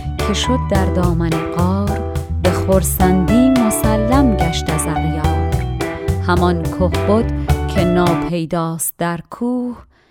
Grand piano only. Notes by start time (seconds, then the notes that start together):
Already playing: F#5
0.44 B5
3.02 F#5
3.29 E5
3.84 D5
4.41 F#5
4.96 F#5
5.25 G5
7.48 F#5
7.76 E5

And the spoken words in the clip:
که شد در دامن قار به خورسندی مسلم گشت از اغیار. همان کهبد که ناپیداست در کوه